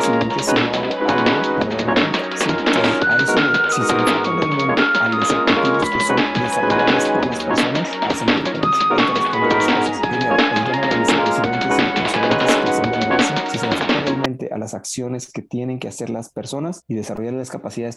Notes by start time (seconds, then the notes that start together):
Already playing: G#3 A#3 C#4 F4 A#4 A#5
0.03 snare, closed hi-hat, open hi-hat, shaker
0.13 closed hi-hat
0.21 C#2 F#3 D#4 B4, kick, closed hi-hat
0.30 snare, shaker
0.39 snare, closed hi-hat, shaker
0.47 G#3 C#4 D#4 F#4 B4
0.56 snare, closed hi-hat
0.65 closed hi-hat
0.74 snare, closed hi-hat, open hi-hat, shaker
0.83 snare
0.91 closed hi-hat
1.00 G#3 C#4 D#4 F#4 B4
1.07 G#1 G#3 C#4 D#4 F#4 B4, kick, snare, closed hi-hat, shaker
1.18 snare
1.26 snare, closed hi-hat
1.36 snare
1.44 closed hi-hat, open hi-hat, shaker
1.53 F#2
1.61 D#2 C#4 A#4, kick, closed hi-hat
1.71 snare, shaker
1.79 snare, closed hi-hat, shaker
1.87 D#2 F#3 C#4 D#4 F4 C#5
1.96 snare, closed hi-hat
2.14 snare, closed hi-hat, open hi-hat, shaker
2.23 shaker
2.31 snare, closed hi-hat
2.41 snare, closed hi-hat
2.48 F#2 F#3 C#4 D#4 F4 A#4, kick, snare, closed hi-hat, shaker
2.58 A#1, snare, closed hi-hat, shaker
2.66 snare, closed hi-hat
2.75 F#3 C#4 D#4 F4 A#4, kick, snare, closed hi-hat
2.84 D#2, snare, closed hi-hat, open hi-hat, shaker
2.93 snare
3.02 G#1 G#3 B3 F#4 F#6, kick, closed hi-hat
3.11 snare, shaker
3.19 snare, closed hi-hat, shaker
3.28 G#3 B3 D#4 F#4 A#4
3.37 F6, snare, closed hi-hat
3.46 closed hi-hat
3.54 snare, closed hi-hat, open hi-hat, shaker
3.64 snare
3.72 D#6, closed hi-hat
3.81 G#3 B3 D#4 F#4 A#4
3.89 G#2 G#3 B3 D#4 F#4 A#4, kick, snare, closed hi-hat, shaker
3.99 snare
4.07 snare, closed hi-hat
4.16 snare
4.24 C#4 F4 C#6, closed hi-hat, open hi-hat, shaker
4.34 A#1
4.42 A#1, kick, closed hi-hat
4.51 snare, shaker
4.60 closed hi-hat, shaker
4.68 A#1 G#3 A#3 C#4 F4 C#5
4.77 F6, snare, closed hi-hat
4.95 snare, closed hi-hat, open hi-hat, shaker
5.04 snare
5.12 D#6, closed hi-hat
5.22 snare
5.29 G#3 A#3 C#4 F4 A#4, kick, snare, closed hi-hat, shaker
5.47 C#6, snare, closed hi-hat
5.56 G#3 A#3 C#4 F4 A#4, kick, snare
5.65 snare, closed hi-hat, open hi-hat, shaker
5.74 closed hi-hat
5.82 C#2 F#3 D#4 B4 B5, kick, closed hi-hat
5.92 snare, shaker
6.00 snare, closed hi-hat, shaker
6.09 G#3 C#4 D#4 F#4 B4
6.17 G#5, snare, closed hi-hat
6.27 closed hi-hat
6.35 snare, closed hi-hat, open hi-hat, shaker
6.44 snare
6.52 closed hi-hat
6.62 G#3 C#4 D#4 F#4 B4
6.69 G#1 G#3 C#4 D#4 F#4 B4, kick, snare, closed hi-hat, shaker
6.79 snare
6.87 snare, closed hi-hat
6.97 snare
7.05 closed hi-hat, open hi-hat, shaker
7.14 F#2
7.22 D#2 A#4, kick, closed hi-hat
7.32 snare, shaker
7.40 closed hi-hat, shaker
7.49 D#2 F#3 C#4 D#4 F4 C#5
7.58 snare, closed hi-hat
7.75 snare, closed hi-hat, open hi-hat, shaker
7.84 snare
7.93 closed hi-hat
8.02 snare
8.10 kick, snare, closed hi-hat, shaker
8.20 snare
8.28 snare, closed hi-hat
8.37 kick, closed hi-hat
8.45 F#3 C#4 D#4 F4 C#5, snare, open hi-hat, shaker
8.55 closed hi-hat
8.63 G#1 G#3 B3 F#4 G#4 D#6, kick, closed hi-hat
8.72 snare, shaker
8.80 snare, closed hi-hat, shaker
8.90 G#3 B3 D#4 F#4 A#4
8.98 C#6, snare, closed hi-hat
9.07 closed hi-hat
9.16 snare, closed hi-hat, open hi-hat, shaker
9.25 snare
9.33 B5, closed hi-hat
9.42 G#3 B3 D#4 F#4 A#4
9.50 G#2 G#3 B3 D#4 F#4 A#4, kick, snare, closed hi-hat, shaker
9.60 snare
9.68 A#5, snare, closed hi-hat
9.78 snare
9.86 C#4 F4, closed hi-hat, open hi-hat, shaker
9.95 A#1
10.03 A#1 G#5, kick, closed hi-hat
10.13 snare, shaker
10.21 closed hi-hat, shaker
10.30 A#1 G#3 A#3 C#4 F4 C#5
10.38 snare, closed hi-hat
10.56 snare, closed hi-hat, open hi-hat, shaker
10.65 snare
10.74 A#5, closed hi-hat
10.83 snare
10.91 G#3 A#3 C#4 F4 A#4, kick, snare, closed hi-hat, shaker
11.08 snare, closed hi-hat
11.17 G#3 A#3 C#4 F4 A#4, kick, snare
11.26 snare, closed hi-hat, open hi-hat, shaker
11.36 closed hi-hat
11.44 C#2 F#3 D#4 B4 F#5, kick, closed hi-hat
11.53 snare, shaker
11.61 snare, closed hi-hat, shaker
11.70 G#3 C#4 D#4 F#4 B4
11.79 snare, closed hi-hat
11.88 closed hi-hat
11.96 snare, closed hi-hat, open hi-hat, shaker
12.05 snare, closed hi-hat
12.14 G#5, snare, closed hi-hat
12.23 G#3 C#4 D#4 F#4 B4, snare, closed hi-hat
12.30 G#1 G#3 C#4 D#4 F#4 B4, kick, snare, closed hi-hat, shaker
12.40 snare, closed hi-hat
12.48 snare, closed hi-hat
12.58 snare
12.66 F#5, closed hi-hat, open hi-hat, shaker
12.76 F#2
12.84 D#2 A#4, kick, closed hi-hat
12.93 snare, shaker
13.02 snare, closed hi-hat, shaker
13.10 D#2 F#3 C#4 D#4 F4 C#5, snare
13.19 snare, closed hi-hat
13.28 closed hi-hat
13.36 snare, open hi-hat, shaker
13.46 closed hi-hat, shaker
13.54 closed hi-hat
13.63 snare
13.72 F#2, kick, snare, closed hi-hat, shaker
13.81 A#1, snare, closed hi-hat, shaker
13.89 snare, closed hi-hat
13.98 kick, snare
14.06 D#2 F#3 C#4 D#4 F4 C#5, snare, closed hi-hat, open hi-hat, shaker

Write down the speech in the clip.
siguiente si no hago algo para lograr una venta, ¿sí? Entonces, a eso voy. Si se enfocan realmente a los objetivos que son desarrollables por las personas, hacen la diferencia. Ahí te respondo dos cosas. Primero, el tema de las vicepresidentes y los gerentes que son de negocio, si se enfocan realmente a las acciones que tienen que hacer las personas y desarrollar las capacidades